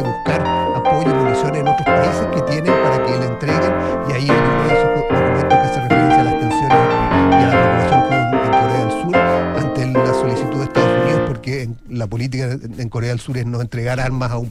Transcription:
0.05 A5
0.25 F1 F2
0.45 A#5
0.66 F3 A#3 D4
0.85 C5 D#5 G5
1.05 C2 C3
1.25 F5
1.46 F3 A3 C4
1.66 G5
1.86 F1 F2 A4 C5 F5
2.06 D#5
2.27 F3 A3 C4
2.47 D5
2.67 C2 C3 A4 C5 D#5
3.08 F3 A3 C4
3.48 F1 F2
3.88 F3 A3 C4
4.29 A#1 A#2 F4 A#4 D5
4.69 F3 A#3 D4 A#4 D5 F5
5.10 F1 F2
5.50 F3 A#3 D4 G5
5.90 D#2 D#3 F5
6.10 G5
6.31 D#3 A#3 D#4
6.51 A5
6.70 A#1 A#2 A#4 D#5 G5
6.90 A5
7.11 F#1 F#2
7.32 G5
7.51 F1 F2 A4 C5 F5
7.92 D#3 A3 C4 G5
8.11 F5
8.32 C2 C3
8.53 G5
8.73 D#3 A3 C4
9.13 F1 F2 A4 C5 F5
9.34 D#5
9.54 D#3 A3 C4 D#5
9.95 C2 C3 F4 A4 C5
10.36 D#3 A3 C4
10.75 A#2 F3 D4 F4 A#4

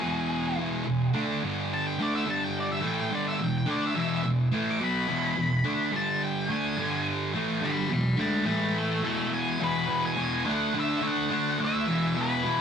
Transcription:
Already playing: G#4
0.01 E2 B2 E3
0.57 E2 B2 E3
0.85 E2 B2
1.14 D3 A3 D4
1.42 G2 D3 G3
1.74 A5
1.87 G5
1.99 D3 A3 D4 D5
2.15 E5
2.26 G2 D3 G3 A5
2.44 G5
2.60 D5
2.72 E5
2.82 A2 E3 A3
2.87 G5
3.01 G5
3.11 G2 D3 G3
3.15 D5
3.28 E5
3.40 E2 B2 G5
3.58 G5
3.66 D3 A3 D4
3.71 D5
3.87 E5
3.94 E2 B2 E3
3.99 E5
4.23 E2 B2
4.52 A2 E3 A3
4.71 D6
4.80 B2 F#3 B3
4.84 B5
5.07 E2 B2 E3
5.36 E2 B2
5.64 D3 A3 D4
5.91 G2 D3 G3
5.96 A5
6.24 G5
6.49 D3 A3 D4 G#5
6.77 G2 D3 G3
7.33 A2 E3 A3
7.61 G2 D3 G3 B5
7.66 D6
7.89 E2 B2 D6
7.94 B5
8.17 D3 A3 D4 G5 B5
8.44 A2 E3 A3 G5 B5
8.78 E5 A5
9.03 E2 B2 E3 E5 A5
9.34 G#5
9.60 E2 B2 E3 B4
9.88 E2 B2 E3
10.06 G#5
10.17 E2 B2 E3
10.45 D3 A3 D4
10.50 F#5
10.74 D3 A3 D4
10.79 E5
11.01 D3 A3 D4
11.07 F#5
11.30 D3 A3 D4
11.59 D3 A3 D4
11.64 E5
11.86 E2 B2 E3
12.16 E2 B2 E3
12.21 B4
12.43 E2 B2 E3

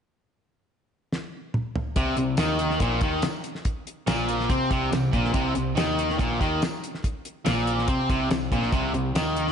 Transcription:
1.13 snare
1.54 mid tom
1.76 floor tom
1.96 C2 C3, kick, closed hi-hat
2.16 C2 C3, closed hi-hat
2.37 D#2 D#3, snare, closed hi-hat, tambourine
2.59 closed hi-hat
2.70 snare
2.80 A#1 A#2, kick, closed hi-hat
3.01 D#2 D#3, kick, closed hi-hat
3.22 snare, closed hi-hat, tambourine
3.44 closed hi-hat
3.55 snare
3.65 kick, closed hi-hat
3.87 closed hi-hat
4.07 A#1 A#2, snare, closed hi-hat, tambourine
4.29 closed hi-hat
4.40 snare
4.50 C3 C4, kick, closed hi-hat
4.71 C2 C3, kick, closed hi-hat
4.92 C2 C3, snare, closed hi-hat, tambourine
5.13 A#1 A#2, kick, closed hi-hat
5.25 snare
5.34 C2 C3, kick, closed hi-hat
5.55 C2 C3, closed hi-hat
5.77 D#2 D#3, snare, closed hi-hat, tambourine
5.99 closed hi-hat
6.10 snare
6.19 A#1 A#2, kick, closed hi-hat
6.41 D#2 D#3, kick, closed hi-hat
6.62 snare, closed hi-hat, tambourine
6.84 closed hi-hat
6.95 snare
7.04 kick, closed hi-hat
7.25 closed hi-hat
7.45 A#1 A#2, snare, closed hi-hat, tambourine
7.67 closed hi-hat
7.79 snare
7.88 C3 C4, kick, closed hi-hat
8.10 C2 C3, kick, closed hi-hat
8.31 C2 C3, snare, closed hi-hat, tambourine
8.52 A#1 A#2, kick, closed hi-hat
8.63 snare
8.72 C2 C3, kick, closed hi-hat
8.93 C2 C3, closed hi-hat
9.15 D#2 D#3, snare, closed hi-hat, tambourine
9.36 closed hi-hat
9.47 snare

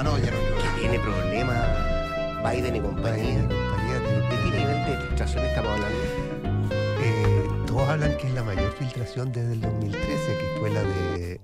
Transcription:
Already playing: F#5
0.04 G#1 D#3 G#3 C#4 F4 F#4 A#4 C#6
0.30 G#1 D#3 G#3 C#4 F#4 A#4 C5
0.56 D#3 G#3 C#4 F#4 A#4 C#5
0.83 G#1 C#5
0.97 D#4
1.09 D#3 G#3 C#4 F#4 C5 D#5
1.24 G#2 C#4
1.35 G#1 D#3 G#3 C#4 F#4 C5 F5
1.51 D#4
1.63 D2 E3 A3 D4 E4 G4 C5 E5 G5 E6
1.89 D2 E3 A3 D4 G4 C5
2.16 E3 A3 D4 G4 A4
2.45 D2
2.58 D4
2.69 E3 A3 D4 G4 C5
2.84 D3 C4
2.96 D3 E3 A3 D4 G4 D5
3.10 D4
3.23 B1 F#3 B3 E4 A4 C#5 A5
3.49 B1 F#3 B3 E4 A4 B4 C#5
3.77 F#3 B3 E4 A4 C#5
4.04 B1 C#5
4.16 D#4
4.30 F#3 B3 E4 A4 D#5 E5
4.43 B2 C#4
4.56 B2 F#3 B3 E4 A4 B4 F5
4.71 D#4
4.83 C#2 D#3 G#3 C#4 F4 F#4 B4 F#5 D#6
5.10 C#2 D#3 G#3 C#4 F#4 B4
5.36 D#3 G#3 C#4 F#4 B4 D#5
5.64 C#2 B4
5.77 D#4
5.90 D#3 G#3 C#4 F#4 C#5
6.03 C#3 C#4
6.16 C#3 D#3 G#3 C#4 F#4 C#5
6.31 D#4
6.43 G#1 D#3 G#3 C#4 F4 F#4 A#4 C#6
6.70 G#1 D#3 G#3 C#4 F#4 A#4 C5
6.96 D#3 G#3 C#4 F#4 A#4
7.25 G#1
7.37 D#4
7.49 D#3 G#3 C#4 F#4 G#4
7.64 G#2 C#4
7.76 G#2 D#3 G#3 C#4 F#4 C#5
7.89 D#4
8.03 D2 A3 C4 D4 G4 D5 E5 C6
8.56 D2 A3 C4 D4 G4 D5
9.61 D#2 F3 A#3 D#4 F4 G#4 C5
9.89 F3 A#3 D#4 G#4 C5
9.93 C5
10.03 D#3
10.15 F3 A#3 C#4 D#4 G#4
10.55 D#4
10.69 F3 A#3 D#4 G#4 A#4 C5
10.82 D#2 C#4 G4
10.95 F3 A#3 D#4 G#4 C5
11.09 D#4

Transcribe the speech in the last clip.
Ah, no, ya no llueve. ¿Qué tiene problema Biden y compañía? Biden y compañía tienen ¿De problema. qué nivel de filtración estamos hablando? Eh, todos hablan que es la mayor filtración desde el 2013, que fue la de